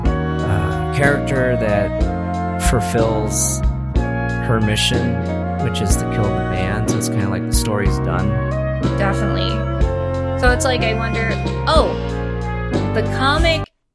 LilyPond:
<<
  \new Staff \with { instrumentName = "Horn section" } { \time 6/8 \key bes \minor \tempo 4. = 62 << { des''8 ees''8 f''4 ees''8 ees''8 | f''2~ f''8 r8 | aes''4 aes''4 r8 f''8 | ges''2 r8 bes'8~ |
bes'8 des''8 ees''8 des''4. | c''2 r8 bes'8~ | bes'8 aes'8 aes'8 a'8 g'8 r8 | } \\ { <ges' bes'>4 <bes' des''>4. r8 | <a' c''>2~ <a' c''>8 r8 | <des'' f''>4 <des'' f''>4. r8 | <des'' ees''>2 r8 <ees' ges'>8~ |
<ees' ges'>4 r8 <e' bes'>4. | <f' a'>2 r8 <des' f'>8~ | <des' f'>4 r8 <d' f'>4. | } >> }
  \new Staff \with { instrumentName = "Tenor saxophone" } { \time 6/8 \key bes \minor ges'4. ees'4. | f'4. ees'4 r8 | r2 ees'16 f'16 aes'8 | ges'2 r4 |
r4. e'4. | c'4 ees'8 f'4 r8 | r2. | }
  \new Staff \with { instrumentName = "Grand piano" } { \time 6/8 \key bes \minor <ees bes des' ees' ges' des''>4. <bes des' ees' ges' des''>4. | <a c' ees' f' bes' c''>4. <a c' ees' f' a'>4. | <bes, bes des' f' aes' c'' des''>4. <bes des' f' aes' c'' des''>4. | <bes, bes des' ees' ges' des''>4. <bes des' ees' ges' des''>4. |
<c bes ees' ges' c'''>4. <c bes c' des' e' g' ces''>4. | <c' f' a'>4. <c' f' c''>4. | <bes, bes des' f' aes' c''>4. <g, b d' f' g' des'' d''>4. | }
  \new Staff \with { instrumentName = "Fingered electric bass" } { \clef bass \time 6/8 \key bes \minor ees,4. bes,,4. | f,4. c,4. | bes,,4. f,4. | bes,,4. bes,4. |
c,4. c,4. | f,,4. c,4. | bes,,4. g,,4. | }
  \new DrumStaff \with { instrumentName = "Drums" } \drummode { \time 6/8 <hh bd>8 hh8 hh8 <hh sn>8 hh8 hh8 | <hh bd>8 hh8 <hh bd>8 <hh sn>8 hh8 <hh bd>8 | <hh bd>8 hh8 hh8 <hh sn>8 hh8 hh8 | <hh bd>8 hh8 <hh sn>8 <hh sn>8 hh8 <hh bd>8 |
<hh bd>8 hh8 hh8 <hh sn>8 hh8 hh8 | <hh bd>8 hh8 <hh bd sn>8 sn8 sn16 sn16 sn8 | <cymc bd>8 hh8 hh8 <hh sn>8 hh8 <hh bd>8 | }
>>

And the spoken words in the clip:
uh, character that fulfills her mission, which is to kill the band. So it's kind of like the story's done. Definitely. So it's like I wonder. Oh, the comic.